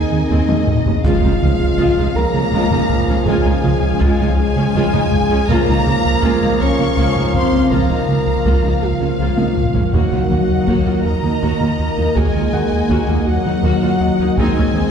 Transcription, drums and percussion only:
0.49 taiko high
0.67 taiko low-mid
0.86 taiko low
1.05 taiko
1.79 taiko
2.71 taiko low
2.90 taiko low
3.27 taiko
4.01 taiko
4.93 taiko low
5.12 taiko low
5.49 taiko
6.23 taiko
7.16 taiko low
7.34 taiko low
7.71 taiko
8.45 taiko
9.38 taiko high
9.56 taiko low-mid
9.75 taiko low
9.94 taiko
10.67 taiko
12.15 taiko
12.89 taiko
14.38 taiko

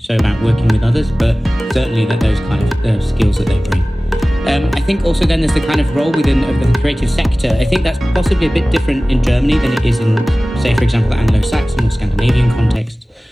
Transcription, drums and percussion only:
0.19 kick
0.70 kick, cross-stick
1.20 kick
1.45 kick
1.71 kick, cross-stick
2.10 cross-stick
2.21 kick
2.71 kick, cross-stick
3.22 kick
3.47 kick
3.72 kick, cross-stick
4.12 cross-stick
4.22 kick
4.73 kick, cross-stick
5.23 kick
5.48 kick
5.74 kick, cross-stick
6.14 cross-stick
6.24 kick
6.75 kick, cross-stick
7.25 kick
7.50 kick
7.75 kick, cross-stick
8.16 cross-stick
8.26 kick
8.76 kick, cross-stick
9.27 kick
9.52 kick
9.77 kick, cross-stick
10.17 cross-stick
10.27 kick
10.78 kick, cross-stick
11.28 kick
11.53 kick
11.79 kick, cross-stick
12.19 cross-stick
12.29 kick

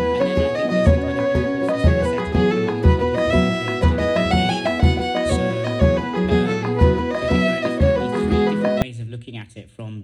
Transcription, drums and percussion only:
0.21 bodhran
0.37 bodhran
0.87 bodhran
1.19 bodhran
1.35 bodhran
1.69 bodhran
1.84 bodhran
2.02 bodhran
2.18 bodhran
2.26 bodhran
2.35 bodhran
2.69 bodhran
2.85 bodhran
3.02 bodhran
3.18 bodhran
3.26 bodhran
3.35 bodhran
3.68 bodhran
3.83 bodhran
4.00 bodhran
4.16 bodhran
4.25 bodhran
4.33 bodhran
4.67 bodhran
4.83 bodhran
5.00 bodhran
5.17 bodhran
5.26 bodhran
5.32 bodhran
5.67 bodhran
5.81 bodhran
5.98 bodhran
6.15 bodhran
6.24 bodhran
6.32 bodhran
6.65 bodhran
6.81 bodhran
6.99 bodhran
7.15 bodhran
7.23 bodhran
7.31 bodhran
7.65 bodhran
7.81 bodhran
7.98 bodhran
8.15 bodhran
8.23 bodhran
8.32 bodhran
8.65 bodhran

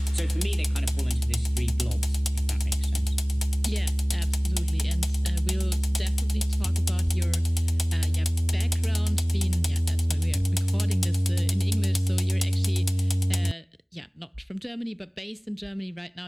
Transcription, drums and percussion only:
0.07 closed hi-hat
0.18 closed hi-hat
0.30 closed hi-hat
0.41 closed hi-hat
0.53 closed hi-hat
0.64 closed hi-hat
0.76 closed hi-hat
0.88 closed hi-hat
0.99 closed hi-hat
1.11 closed hi-hat
1.22 closed hi-hat
1.34 closed hi-hat
1.45 closed hi-hat
1.57 closed hi-hat
1.68 closed hi-hat
1.80 closed hi-hat
1.91 closed hi-hat
2.03 closed hi-hat
2.14 closed hi-hat
2.26 closed hi-hat
2.37 closed hi-hat
2.49 closed hi-hat
2.61 closed hi-hat
2.72 closed hi-hat
2.84 closed hi-hat
2.95 closed hi-hat
3.07 closed hi-hat
3.18 closed hi-hat
3.30 closed hi-hat
3.41 closed hi-hat
3.53 closed hi-hat
3.64 closed hi-hat
3.76 closed hi-hat
3.87 closed hi-hat
3.99 closed hi-hat
4.10 closed hi-hat
4.22 closed hi-hat
4.34 closed hi-hat
4.45 closed hi-hat
4.57 closed hi-hat
4.68 closed hi-hat
4.80 closed hi-hat
4.91 closed hi-hat
5.03 closed hi-hat
5.14 closed hi-hat
5.26 closed hi-hat
5.37 closed hi-hat
5.49 closed hi-hat
5.60 closed hi-hat
5.72 closed hi-hat
5.84 closed hi-hat
5.95 closed hi-hat
6.07 closed hi-hat
6.18 closed hi-hat
6.30 closed hi-hat
6.41 closed hi-hat
6.53 closed hi-hat
6.64 closed hi-hat
6.76 closed hi-hat
6.87 closed hi-hat
6.99 closed hi-hat
7.11 closed hi-hat
7.22 closed hi-hat
7.34 closed hi-hat
7.45 closed hi-hat
7.57 closed hi-hat
7.68 closed hi-hat
7.80 closed hi-hat
7.91 closed hi-hat
8.03 closed hi-hat
8.14 closed hi-hat
8.26 closed hi-hat
8.37 closed hi-hat
8.49 closed hi-hat
8.60 closed hi-hat
8.72 closed hi-hat
8.84 closed hi-hat
8.95 closed hi-hat
9.07 closed hi-hat
9.18 closed hi-hat
9.30 closed hi-hat
9.41 closed hi-hat
9.53 closed hi-hat
9.64 closed hi-hat
9.76 closed hi-hat
9.87 closed hi-hat
9.99 closed hi-hat
10.11 closed hi-hat
10.22 closed hi-hat
10.34 closed hi-hat
10.45 closed hi-hat
10.57 closed hi-hat
10.68 closed hi-hat
10.80 closed hi-hat
10.91 closed hi-hat
11.03 closed hi-hat
11.14 closed hi-hat
11.26 closed hi-hat
11.37 closed hi-hat
11.49 closed hi-hat
11.61 closed hi-hat
11.72 closed hi-hat
11.84 closed hi-hat
11.95 closed hi-hat
12.07 closed hi-hat
12.18 closed hi-hat
12.30 closed hi-hat
12.41 closed hi-hat
12.53 closed hi-hat
12.64 closed hi-hat
12.76 closed hi-hat
12.87 closed hi-hat
12.99 closed hi-hat
13.11 closed hi-hat
13.22 closed hi-hat
13.34 closed hi-hat
13.45 closed hi-hat

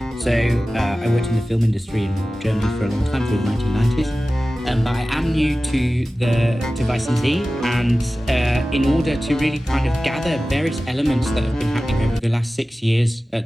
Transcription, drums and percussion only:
0.11 open hi-hat
0.22 open hi-hat
0.50 closed hi-hat
0.67 open hi-hat
0.78 open hi-hat
1.05 closed hi-hat
1.22 kick, open hi-hat
1.33 open hi-hat
1.61 closed hi-hat
1.78 open hi-hat
1.89 open hi-hat
2.17 closed hi-hat
2.34 open hi-hat
2.44 open hi-hat
2.61 kick, ride
2.89 snare, open hi-hat
3.00 open hi-hat
3.28 closed hi-hat
3.45 snare, open hi-hat
3.56 open hi-hat
3.84 closed hi-hat
4.01 open hi-hat
4.11 open hi-hat
4.28 kick, ride
4.56 open hi-hat
4.67 open hi-hat
4.94 closed hi-hat
5.12 open hi-hat
5.22 open hi-hat
5.50 closed hi-hat
5.67 snare
5.77 open hi-hat
6.05 closed hi-hat
6.22 open hi-hat
6.33 ride
6.61 hi-hat pedal, ride
6.78 kick, crash
7.16 hi-hat pedal, ride
7.33 ride
7.44 ride
7.61 snare
7.72 hi-hat pedal, ride
7.89 ride
8.00 ride
8.27 hi-hat pedal, ride
8.37 snare
8.45 snare, ride
8.55 ride
8.72 kick
8.83 hi-hat pedal, ride
9.00 kick, crash
9.39 hi-hat pedal, ride
9.56 ride
9.67 ride
9.94 hi-hat pedal, ride
10.22 ride
10.50 hi-hat pedal, ride
10.67 ride
10.78 ride
11.05 hi-hat pedal, ride
11.22 kick, crash
11.61 hi-hat pedal, ride
11.78 ride
11.88 ride
12.16 hi-hat pedal, ride

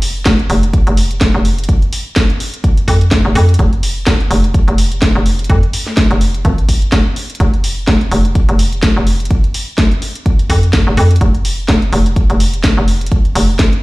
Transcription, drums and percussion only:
0.02 open hi-hat
0.26 kick, snare, closed hi-hat
0.39 closed hi-hat
0.50 open hi-hat
0.63 closed hi-hat
0.74 kick, closed hi-hat
0.87 closed hi-hat
0.97 open hi-hat
1.11 closed hi-hat
1.21 kick, snare, closed hi-hat
1.45 open hi-hat
1.58 closed hi-hat
1.64 closed hi-hat
1.69 kick, closed hi-hat
1.82 closed hi-hat
1.93 open hi-hat
2.16 kick, snare, closed hi-hat
2.30 closed hi-hat
2.40 open hi-hat
2.54 closed hi-hat
2.64 kick, closed hi-hat
2.77 closed hi-hat
2.88 kick, open hi-hat
3.01 closed hi-hat
3.11 kick, snare, closed hi-hat
3.35 open hi-hat
3.49 closed hi-hat
3.54 closed hi-hat
3.59 kick, closed hi-hat
3.73 closed hi-hat
3.83 open hi-hat
4.07 kick, snare, closed hi-hat
4.20 closed hi-hat
4.31 open hi-hat
4.44 closed hi-hat
4.54 kick, closed hi-hat
4.68 closed hi-hat
4.78 open hi-hat
4.92 closed hi-hat
5.02 kick, snare, closed hi-hat
5.26 open hi-hat
5.39 closed hi-hat
5.44 closed hi-hat
5.50 kick, closed hi-hat
5.63 closed hi-hat
5.73 open hi-hat
5.87 snare
5.97 kick, snare, closed hi-hat
6.11 closed hi-hat
6.21 open hi-hat
6.34 closed hi-hat
6.45 kick, closed hi-hat
6.58 closed hi-hat
6.69 kick, open hi-hat
6.82 closed hi-hat
6.92 kick, snare, closed hi-hat
7.16 open hi-hat
7.30 closed hi-hat
7.35 closed hi-hat
7.40 kick, closed hi-hat
7.54 closed hi-hat
7.64 open hi-hat
7.87 kick, snare, closed hi-hat
8.01 closed hi-hat
8.12 open hi-hat
8.25 closed hi-hat
8.35 kick, closed hi-hat
8.49 closed hi-hat
8.59 open hi-hat
8.72 closed hi-hat
8.83 kick, snare, closed hi-hat
9.07 open hi-hat
9.20 closed hi-hat
9.25 closed hi-hat
9.31 kick, closed hi-hat
9.44 closed hi-hat
9.54 open hi-hat
9.78 kick, snare, closed hi-hat
9.92 closed hi-hat
10.02 open hi-hat
10.15 closed hi-hat
10.26 kick, closed hi-hat
10.39 closed hi-hat
10.50 kick, open hi-hat
10.63 closed hi-hat
10.73 kick, snare, closed hi-hat
10.97 open hi-hat
11.11 closed hi-hat
11.16 closed hi-hat
11.21 kick, closed hi-hat
11.34 closed hi-hat
11.45 open hi-hat
11.68 kick, snare, closed hi-hat
11.82 closed hi-hat
11.93 open hi-hat
12.06 closed hi-hat
12.16 kick, closed hi-hat
12.30 closed hi-hat
12.40 open hi-hat
12.54 closed hi-hat
12.64 kick, snare, closed hi-hat
12.88 open hi-hat
13.01 closed hi-hat
13.06 closed hi-hat
13.12 kick, closed hi-hat
13.25 closed hi-hat
13.35 open hi-hat
13.59 kick, snare, closed hi-hat
13.73 closed hi-hat

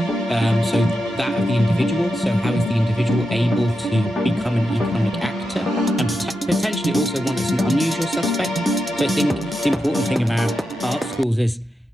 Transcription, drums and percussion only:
5.87 closed hi-hat
5.99 closed hi-hat
6.09 open hi-hat
6.20 closed hi-hat
6.30 closed hi-hat
6.41 closed hi-hat
6.52 open hi-hat
6.63 closed hi-hat
6.73 closed hi-hat
6.84 closed hi-hat
6.95 open hi-hat
7.06 closed hi-hat
7.16 closed hi-hat
7.27 closed hi-hat
7.37 open hi-hat
7.49 closed hi-hat
7.59 closed hi-hat
7.70 closed hi-hat
7.80 open hi-hat
7.91 closed hi-hat
8.02 closed hi-hat
8.13 closed hi-hat
8.23 open hi-hat
8.34 closed hi-hat
8.44 closed hi-hat
8.56 closed hi-hat
8.66 open hi-hat
8.77 closed hi-hat
8.87 closed hi-hat
8.99 closed hi-hat
9.09 open hi-hat
9.20 closed hi-hat
9.30 kick, closed hi-hat
9.41 closed hi-hat
9.52 open hi-hat
9.63 closed hi-hat
9.73 kick, closed hi-hat
9.84 closed hi-hat
9.95 open hi-hat
10.06 closed hi-hat
10.16 kick, closed hi-hat
10.27 closed hi-hat
10.37 open hi-hat
10.49 closed hi-hat
10.59 kick, closed hi-hat
10.70 closed hi-hat
10.80 open hi-hat
10.91 closed hi-hat
11.02 kick, closed hi-hat
11.13 closed hi-hat

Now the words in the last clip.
Um, so that of the individual. So how is the individual able to become an economic actor and pot- potentially also one that's an unusual suspect. So I think the important thing about art schools is